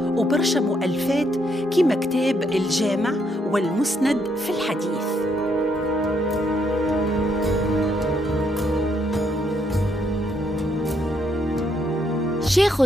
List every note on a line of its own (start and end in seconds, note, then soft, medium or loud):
0.00 2.85 F3 medium
0.00 2.86 C4 medium
0.00 5.07 G4 medium
0.00 4.22 G#4 medium
2.88 10.25 G#3 medium
3.15 12.48 D#4 medium
3.15 12.48 A#4 medium
4.16 10.25 B4 medium
10.22 12.48 D#3 medium
10.58 12.48 A#3 medium
10.70 12.48 G4 medium
10.93 12.48 F4 medium